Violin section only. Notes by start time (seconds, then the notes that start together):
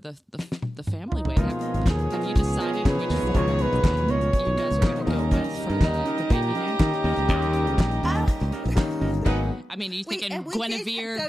1.37 B3 G#4 C#5
5.06 G4 D#5 A#5
9.26 D#4 B4 F#5